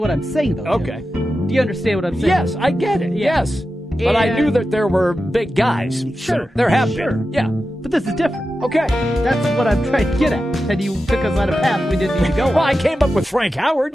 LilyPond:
<<
  \new Staff \with { instrumentName = "Hollow-body jazz guitar" } { \time 4/4 \key f \mixolydian \tempo 4 = 109 r1 | r1 | r1 | r1 |
bes'8. d''16 d''8. c''8~ c''32 c''32 bes'4 r8 | c''8. ees''16 ees''8. d''8. c''4 r8 | }
  \new Staff \with { instrumentName = "Tenor saxophone" } { \time 4/4 \key f \mixolydian r1 | r1 | r1 | r1 |
bes8. d'16 d'8. c'8~ c'32 c'32 bes4 r8 | c'8. ees'16 ees'8. d'8. c'4 r8 | }
  \new Staff \with { instrumentName = "Tine electric piano" } { \time 4/4 \key f \mixolydian << { r1 | r1 | r1 | r2 r8 f''8 g''8 a''8 |
r1 | r1 | } \\ { <d g c' f' a'>2 <d g c' f' a'>2 | <d g c' f' a'>2.~ <d g c' f' a'>8 <d g c' f' a'>8~ | <d g c' f' a'>2.~ <d g c' f' a'>8 r8 | <d g c' f' a'>2~ <d g c' f' a'>8 <d g c' f' g'>4. |
<d g c' f' bes'>8 r16 <d g c' f' bes'>8 <d g c' f' bes'>8. <d g c' f' bes'>4. r8 | <d g c' f' a'>8 r16 <d g c' f' g'>8 <d g c' f' a'>4. r8. <d g c' f' a'>8 | } >> }
  \new Staff \with { instrumentName = "Fingered electric bass" } { \clef bass \time 4/4 \key f \mixolydian bes,,16 r8 a,,16 r16 bes,,16 r8 ees,8 g,8 r16 g,16 r16 ees,16 | f,8 r16 f16 r16 f8 r16 c,8 r8 ees,8 g,16 r16 | g,16 r8 f,16 r16 g,16 r8 bes,8 c8 r16 bes,16 r16 bes,16 | a,8 r16 a,16 r16 a,8 r2 r16 |
r16 bes,16 r16 bes,8. bes,16 r16 ees,16 r16 ees,16 r16 ees,8 r16 ees,16 | r16 f,8 f8. f16 r16 f16 r16 f,16 r16 f,16 r16 g,8 | }
  \new DrumStaff \with { instrumentName = "Drums" } \drummode { \time 4/4 r4 r4 r4 r4 | r4 r4 r4 r4 | r4 r4 r4 r4 | r4 r4 r4 r4 |
<cymc bd>8 <hh bd>16 sn16 <hh sn>8 <hh bd>8 <hh bd>16 <bd sn>16 hh8 <hh sn>8 hho8 | <hh bd>8 <hh bd>8 <hh sn>8 <hho bd>8 <hh bd>16 <bd sn>16 hh8 <hh sn>8 <hho bd>8 | }
>>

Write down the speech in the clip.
what I'm saying, though. Jim. Okay. Do you understand what I'm saying? Yes, I get it. Yeah. Yes. But I knew that there were big guys. So Sure, there have been. sure. Yeah. But this is different. Okay. That's what I'm trying to get at. And you took us on a path we didn't need to go Well, on. I came up with Frank Howard.